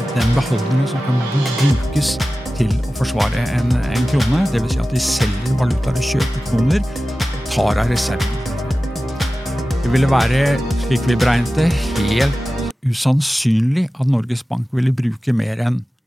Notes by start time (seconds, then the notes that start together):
Already playing: C3 D#3 F3 G3 C4 F4 G4 F5, riser
0.08 A#4, cross-stick, closed hi-hat
0.20 D#3 F3 G3 F4 A#4, kick, clap, closed hi-hat
0.33 A#4, closed hi-hat, mid tom
0.45 D#3 F3 G3 F4 A#4, cross-stick, closed hi-hat, open hi-hat
0.58 A#4, closed hi-hat
0.70 D#3 F3 G3, reverse cymbal
0.95 D#3 F3 G3
1.21 D#3 F3 G3
1.46 D#3 F3 G3, snare
1.58 snare
1.70 C3 D#3 G3 C4 G4 D#5 C6 D#6, kick, cross-stick, closed hi-hat, impact
1.83 C2 D#5, closed hi-hat
1.96 C2 D#5, closed hi-hat, open hi-hat
2.08 C4, cross-stick, closed hi-hat
2.21 D#5, kick, snare, clap, closed hi-hat
2.33 D#5, closed hi-hat
2.45 G1 C3 D#3 G3 C4, cross-stick, closed hi-hat, open hi-hat
2.58 D#5, closed hi-hat
2.71 D#5, kick, closed hi-hat, open hi-hat
2.83 C4, cross-stick, closed hi-hat, open hi-hat
2.96 C2 D#5, closed hi-hat, open hi-hat
3.08 D#5, snare, closed hi-hat
3.20 C4, kick, cross-stick, snare, clap, closed hi-hat
3.33 D#5, snare, closed hi-hat, mid tom
3.46 C2 D#5, closed hi-hat, open hi-hat
3.58 C4, cross-stick, snare, closed hi-hat, mid tom
3.70 C3 D#3 G3 D#5, kick, closed hi-hat
3.83 C2 D#5, snare, closed hi-hat
3.95 C2 C4, cross-stick, snare, clap, closed hi-hat, open hi-hat
4.08 D#5, snare, closed hi-hat
4.20 D#5, kick, snare, clap, closed hi-hat
4.33 C4, cross-stick, closed hi-hat
4.45 G1 C3 D#3 G3 D#5, closed hi-hat, open hi-hat
4.58 D#5, closed hi-hat
4.70 C4, kick, cross-stick, closed hi-hat
4.83 D#5, closed hi-hat
4.96 C2 D#5, closed hi-hat, open hi-hat
5.08 C4, cross-stick, snare, closed hi-hat
5.21 D#5, kick, snare, clap, closed hi-hat
5.33 D#5, snare, closed hi-hat
5.46 C2 C4, cross-stick, closed hi-hat, open hi-hat
5.58 D#5, closed hi-hat, mid tom
5.71 C3 D#3 G3 D#5, kick, closed hi-hat
5.83 C2 C4, cross-stick, closed hi-hat
5.96 C2 D#5, closed hi-hat, open hi-hat
6.08 D#5, closed hi-hat
6.21 C4, kick, cross-stick, snare, clap, closed hi-hat
6.33 D#5, closed hi-hat
6.46 G1 C3 D#3 G3 D#5, closed hi-hat, open hi-hat
6.58 C4, cross-stick, closed hi-hat
6.71 D#5, kick, closed hi-hat, open hi-hat
6.83 D#5, closed hi-hat, open hi-hat
6.96 C2 C4, cross-stick, closed hi-hat, open hi-hat
7.08 D#5, snare, closed hi-hat
7.21 kick, snare, clap, closed hi-hat
7.33 C4, cross-stick, snare, closed hi-hat, mid tom
7.46 C2 D#5, closed hi-hat, open hi-hat
7.58 D#5, snare, closed hi-hat, mid tom
7.71 C3 D#3 G3 C4, kick, cross-stick, closed hi-hat
7.83 C2 D#5, snare, closed hi-hat
7.96 C2 D#5, clap, closed hi-hat, open hi-hat
8.08 C4, cross-stick, closed hi-hat
8.21 kick, snare, clap, closed hi-hat
8.33 D#5, closed hi-hat, mid tom
8.46 G1 C3 D#3 G3 C4, cross-stick, closed hi-hat, open hi-hat
8.58 D#5, closed hi-hat
8.71 kick, closed hi-hat
8.83 C4, cross-stick, closed hi-hat
8.96 C2 D#5, closed hi-hat, mid tom, open hi-hat
9.08 D#5, snare, closed hi-hat
9.21 C4, kick, cross-stick, snare, clap, closed hi-hat
9.33 D#5, snare, closed hi-hat
9.46 C2 C3 D#3 G3 D#5, closed hi-hat, open hi-hat
9.58 C4, cross-stick, closed hi-hat, mid tom
9.71 D#3 F3 G3 F4 A#4 F5 A#5, kick, cross-stick, closed hi-hat, ride
9.83 C2 A#4, closed hi-hat
9.96 C2 A#3, closed hi-hat, open hi-hat
10.08 A#4, cross-stick, closed hi-hat
10.21 A#4, kick, snare, clap, closed hi-hat, ride
10.33 A#3, closed hi-hat
10.46 G1 D#3 F3 G3 A#3 A#4, cross-stick, closed hi-hat, open hi-hat
10.58 A#4, closed hi-hat
10.71 A#3, kick, closed hi-hat, open hi-hat, ride
10.83 A#4, cross-stick, closed hi-hat, open hi-hat
10.96 C2 A#4, closed hi-hat, open hi-hat
11.08 A#3, snare, closed hi-hat
11.21 A#4, kick, cross-stick, snare, clap, closed hi-hat, ride
11.33 A#4, snare, closed hi-hat, mid tom
11.45 C2 A#3, closed hi-hat, open hi-hat
11.58 A#4, cross-stick, snare, closed hi-hat, mid tom
11.71 D#3 F3 G3 A#3 A#4, kick, closed hi-hat, ride
11.83 C2 A#3, snare, closed hi-hat
11.95 C2 A#4, cross-stick, snare, clap, closed hi-hat, open hi-hat
12.08 A#4, snare, closed hi-hat
12.20 A#3 A#4, kick, snare, clap, closed hi-hat, ride
12.33 A#4, cross-stick, closed hi-hat
12.46 G1 D#3 F3 G3 A#4, closed hi-hat, open hi-hat
12.58 A#3, closed hi-hat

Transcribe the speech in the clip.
den beholdningen som kan brukes til å forsvare en, en krone. Dvs. Si at de selger valutaer og kjøper kroner og tar av reservene sine for å gjøre det. Det ville være, slik vi beregnet det, helt usannsynlig at Norges Bank ville bruke mer enn